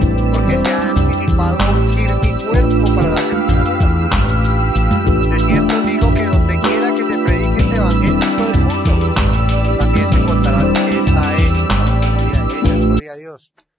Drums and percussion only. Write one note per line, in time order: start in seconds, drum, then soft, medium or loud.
0.01 kick loud
0.01 shaker soft
0.18 shaker soft
0.34 shaker medium
0.48 low conga medium
0.48 shaker soft
0.65 clap medium
0.65 shaker soft
0.78 high conga medium
0.78 shaker soft
0.97 mid tom medium
0.97 shaker medium
1.13 shaker soft
1.28 kick loud
1.28 shaker soft
1.59 clap medium
1.59 high conga medium
1.59 shaker medium
1.76 shaker soft
1.92 shaker soft
2.08 shaker soft
2.22 kick loud
2.22 shaker medium
2.39 shaker soft
2.54 kick loud
2.54 shaker soft
2.71 shaker soft
2.86 shaker medium
3.01 low conga medium
3.01 shaker soft
3.17 clap medium
3.17 shaker soft
3.32 high conga medium
3.49 mid tom medium
3.49 shaker medium
3.66 shaker soft
3.80 kick loud
3.80 shaker soft
4.11 kick loud
4.11 clap medium
4.11 mid tom medium
4.11 high conga medium
4.11 shaker medium
4.29 shaker soft
4.44 shaker soft
4.75 shaker medium
4.91 mid tom medium
4.91 high conga medium
4.91 shaker soft
5.07 kick loud
5.07 shaker soft
5.23 shaker soft
5.39 shaker medium
5.54 low conga medium
5.54 shaker soft
5.70 clap medium
5.70 shaker soft
5.84 high conga medium
5.84 shaker soft
6.01 mid tom medium
6.01 shaker medium
6.18 shaker soft
6.33 kick loud
6.33 shaker soft
6.64 clap medium
6.64 high conga medium
6.64 shaker medium
6.81 shaker soft
6.96 shaker soft
7.12 shaker soft
7.28 kick medium
7.28 shaker medium
7.44 shaker soft
7.59 kick loud
7.59 open hi-hat medium
7.59 shaker soft
7.75 shaker soft
7.91 shaker medium
8.06 low conga medium
8.06 shaker soft
8.22 clap medium
8.22 open hi-hat medium
8.22 shaker soft
8.38 open hi-hat soft
8.38 high conga medium
8.54 mid tom medium
8.54 shaker medium
8.70 open hi-hat soft
8.70 shaker soft
8.85 kick loud
8.85 open hi-hat medium
8.85 shaker soft
9.01 open hi-hat soft
9.16 kick loud
9.16 clap medium
9.16 mid tom medium
9.16 high conga medium
9.16 shaker medium
9.33 open hi-hat soft
9.33 shaker soft
9.49 open hi-hat medium
9.49 shaker soft
9.64 open hi-hat soft
9.81 shaker medium
9.95 mid tom medium
9.95 open hi-hat soft
9.95 high conga medium
9.95 shaker soft
10.12 kick loud
10.12 open hi-hat medium
10.12 shaker soft
10.28 open hi-hat soft
10.28 shaker soft
10.44 shaker medium
10.59 low conga medium
10.59 shaker soft
10.76 clap medium
10.76 open hi-hat medium
10.76 shaker soft
10.91 open hi-hat soft
10.91 high conga medium
10.91 shaker soft
11.07 mid tom medium
11.07 shaker medium
11.23 open hi-hat soft
11.23 shaker soft
11.38 kick loud
11.38 open hi-hat medium
11.38 shaker soft
11.54 open hi-hat soft
11.69 clap medium
11.69 high conga medium
11.69 shaker medium
11.87 open hi-hat soft
11.87 shaker soft
12.02 open hi-hat medium
12.02 shaker soft
12.19 open hi-hat soft
12.19 shaker soft
12.33 kick medium
12.33 shaker medium
12.50 open hi-hat soft
12.50 shaker soft
12.65 kick loud
12.65 open hi-hat medium
12.65 shaker soft
12.82 shaker soft
12.97 shaker medium